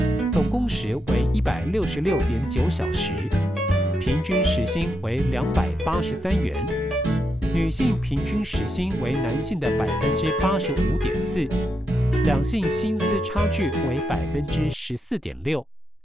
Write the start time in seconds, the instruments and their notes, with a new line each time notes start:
Already playing: upright bass B1, steel-string acoustic guitar B2 F#3 A3 D#4 F#4, hollow-body jazz guitar D#4
0.19 hollow-body jazz guitar B3, muted upright bass stroke
0.33 upright bass G#1, steel-string acoustic guitar B2 F#3 A3 D#4 F#4
0.71 upright bass A1, steel-string acoustic guitar B2 F#3 A3 D#4 F#4
1.07 upright bass B1, steel-string acoustic guitar B2 F#3 A3 D#4 F#4, upright piano A3 B3 D#4 F#4 A4
1.45 upright bass E2, steel-string acoustic guitar E3 B3 D4 G#4
1.82 upright bass C#2, steel-string acoustic guitar E3 B3 D4 G#4
2.05 upright piano G#3 B3 D4 E4 G#4, hollow-body jazz guitar G4
2.19 upright bass D2, steel-string acoustic guitar E3 B3 D4 G#4, hollow-body jazz guitar G#4
2.43 hollow-body jazz guitar B3
2.56 upright bass E2, steel-string acoustic guitar E3 B3 D4 G#4, hollow-body jazz guitar D4
2.81 hollow-body jazz guitar F#4
2.94 upright bass G#2, steel-string acoustic guitar E3 B3 D4 G#4, hollow-body jazz guitar G#4
3.18 hollow-body jazz guitar A4
3.31 upright bass G2, steel-string acoustic guitar E3 B3 D4 G#4, upright piano G#3 B3 D4 E4 G#4, hollow-body jazz guitar B4
3.57 hollow-body jazz guitar C#5
3.68 upright bass F#2, steel-string acoustic guitar E3 B3 D4 G#4, hollow-body jazz guitar D5
3.94 hollow-body jazz guitar F#4
4.06 upright bass E2, steel-string acoustic guitar E3 B3 D4 G#4, hollow-body jazz guitar B4
4.30 upright piano A3 B3 D#4 F#4 A4, hollow-body jazz guitar D5
4.43 upright bass D#2, steel-string acoustic guitar D#3 F#3 B3 D#4 A4, hollow-body jazz guitar D#5
4.68 hollow-body jazz guitar B4
4.80 upright bass F#2, steel-string acoustic guitar D#3 F#3 B3 D#4 A4
5.17 upright bass B1, steel-string acoustic guitar D#3 F#3 B3 D#4 A4
5.41 upright piano A3 B3 D#4 F#4 A4
5.54 upright bass D#2, steel-string acoustic guitar D#3 F#3 B3 D#4 A4
5.80 hollow-body jazz guitar B4
5.92 upright bass E2, steel-string acoustic guitar E3 A3 D4 E4 A4, hollow-body jazz guitar A4
6.18 hollow-body jazz guitar F#4
6.30 upright bass D2, steel-string acoustic guitar E3 A3 D4 E4 A4, hollow-body jazz guitar E4
6.54 hollow-body jazz guitar G#4
6.67 upright bass C#2, steel-string acoustic guitar E3 A3 D4 E4 A4, hollow-body jazz guitar A4
6.91 hollow-body jazz guitar D5
7.04 upright bass B1, steel-string acoustic guitar E3 A3 D4 E4 A4, upright piano A3 B3 D4 E4 A4
7.42 upright bass A1, steel-string acoustic guitar C#3 E3 A3 C#4 F#4
7.79 upright bass B1, steel-string acoustic guitar C#3 E3 A3 C#4 F#4
8.16 upright bass C#2, steel-string acoustic guitar C#3 E3 A3 C#4 F#4
8.40 muted upright bass stroke
8.53 upright bass E2, steel-string acoustic guitar C#3 E3 A3 C#4 F#4, upright piano A3 C#4 E4 F#4 A4
8.90 upright bass A1, steel-string acoustic guitar C#3 E3 A3 C#4 G#4
9.14 hollow-body jazz guitar E4 G#4
9.28 steel-string acoustic guitar C#3 E3 A3 C#4 G#4
9.64 upright bass E1, steel-string acoustic guitar C#3 E3 A3 C#4 G#4, hollow-body jazz guitar E4 A4
9.87 hollow-body jazz guitar G#4 B4
10.01 steel-string acoustic guitar C#3 E3 A3 C#4 G#4, upright piano A3 C#4 E4 G#4 A4, hollow-body jazz guitar A4 C#5
10.26 hollow-body jazz guitar A4 C#5
10.38 upright bass D2, steel-string acoustic guitar D3 F#3 A3 C#4 F#4, hollow-body jazz guitar A4 D5
10.64 hollow-body jazz guitar G#4 B4
10.76 upright bass F#1, steel-string acoustic guitar D3 F#3 A3 C#4 F#4, hollow-body jazz guitar F#4 A4
11.01 hollow-body jazz guitar F#4 A4
11.13 upright bass G#1, steel-string acoustic guitar D3 F#3 A3 C#4 F#4
11.49 upright bass A1, steel-string acoustic guitar D3 F#3 A3 C#4 F#4, upright piano A3 C#4 D4 F#4 A4, hollow-body jazz guitar G#4
11.87 upright bass B1, steel-string acoustic guitar B2 F#3 A3 D#4 F#4
12.12 hollow-body jazz guitar D#4 F#4
12.24 steel-string acoustic guitar B2 F#3 A3 D#4 F#4
12.62 upright bass F#2, steel-string acoustic guitar B2 F#3 A3 D#4 F#4, hollow-body jazz guitar F#4 A4
12.99 steel-string acoustic guitar B2 F#3 A3 D#4 F#4, upright piano A3 B3 D#4 F#4 A4, hollow-body jazz guitar A4 C#5
13.37 upright bass E2, steel-string acoustic guitar E3 B3 D4 G#4, hollow-body jazz guitar B4 D5
13.60 hollow-body jazz guitar G#4 B4
13.72 steel-string acoustic guitar E3 B3 D4 G#4, hollow-body jazz guitar E4 G#4
13.97 hollow-body jazz guitar E4 G#4
14.12 upright bass C#2, steel-string acoustic guitar E3 B3 D4 G#4
14.48 upright bass B1, steel-string acoustic guitar E3 B3 D4 G#4, upright piano G#3 B3 D4 E4 G#4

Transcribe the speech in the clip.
总工时为一百六十六点九小时，平均时薪为两百八十三元。女性平均时薪为男性的百分之八十五点四，两性薪资差距为百分之十四点六，